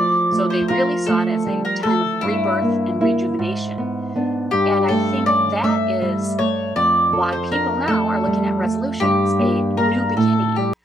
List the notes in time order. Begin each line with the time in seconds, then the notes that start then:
Already playing: F3 D5
0.32 A3
0.50 C5
0.68 F4 A#4
1.06 A3 A4
1.47 G3
1.65 A#4
1.83 A3 A4
2.21 G2 E4
2.62 A#3
3.01 A#3 E4
3.39 G#2
3.78 B3
4.16 B3 D4
4.51 G2 G4
4.89 A3 A4
5.26 C#4 D5
5.64 A3 E5
6.02 G3
6.39 A3 C#5
6.76 F2 D5
7.13 A4
7.32 C5
7.52 D4 A#4
7.88 A3 A4
8.27 G3
8.63 A3
9.00 G2 G4
9.39 A#3
9.77 A#3 D4 A#4
10.17 A2 A4
10.56 G3 G4